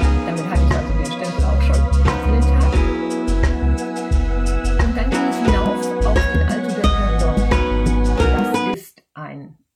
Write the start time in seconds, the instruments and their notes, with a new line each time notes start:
Already playing: synth texture B3 B6, string machine D#6
0.00 sub bass C#2, hollow-body jazz guitar F3 B3 C#4 D#4, string machine C#5 F5 B5, kick, open hi-hat, cabasa
0.05 hollow-body jazz guitar G#4
0.37 cabasa
0.55 sub bass C#2, open hi-hat, cabasa
0.70 kick, cross-stick, open hi-hat, cabasa
0.89 sub bass G#1
1.05 cabasa
1.24 open hi-hat, cabasa
1.38 sub bass C#2, kick, open hi-hat, cabasa
1.74 cabasa
1.91 sub bass C#2, open hi-hat, cabasa
2.05 hollow-body jazz guitar F3 B3 C#4 D#4 B4, kick, cross-stick, open hi-hat, cabasa
2.25 sub bass C#2
2.42 cabasa
2.60 open hi-hat, cabasa
2.72 sub bass F#1, hollow-body jazz guitar F#3 B3 C#4, string machine B3 F#5 G#5 E6, kick, open hi-hat, cabasa
2.76 hollow-body jazz guitar E4 G#4
3.10 cabasa
3.27 sub bass F#1, open hi-hat, cabasa
3.43 kick, cross-stick, open hi-hat, cabasa
3.62 sub bass C#2
3.78 cabasa
3.96 open hi-hat, cabasa
4.11 sub bass F#1, kick, open hi-hat, cabasa
4.46 cabasa
4.64 sub bass F#1, open hi-hat, cabasa
4.79 kick, cross-stick, open hi-hat, cabasa
4.98 sub bass F#1
5.12 hollow-body jazz guitar F#3 B3 C#4 E4 F#4, cabasa
5.32 open hi-hat, cabasa
5.45 sub bass G#1, hollow-body jazz guitar F#3 B3 C#4 D#4, nylon-string guitar B4, string machine F#5 G#5 C#6, kick, open hi-hat, cabasa
5.50 hollow-body jazz guitar B4
5.66 high conga
5.82 cabasa
6.00 sub bass G#1, open hi-hat, cabasa
6.15 nylon-string guitar C#5, kick, cross-stick, open hi-hat, cabasa
6.34 sub bass D#2, low conga
6.49 high conga, cabasa
6.69 open hi-hat, cabasa
6.84 sub bass G#1, nylon-string guitar D#5, kick, open hi-hat, cabasa
7.19 cabasa
7.37 sub bass G#1, open hi-hat, high conga, cabasa
7.51 hollow-body jazz guitar F#3 B3 C#4 D#4 C#5, nylon-string guitar B4, kick, cross-stick, open hi-hat, cabasa
7.71 sub bass G#1
7.86 low conga, cabasa
8.04 open hi-hat, cabasa
8.17 sub bass B1, hollow-body jazz guitar F#3 B3 C#4 D#4, nylon-string guitar A#4, string machine D#6, kick, open hi-hat, cabasa
8.23 hollow-body jazz guitar F#4
8.39 high conga
8.54 nylon-string guitar B4, cabasa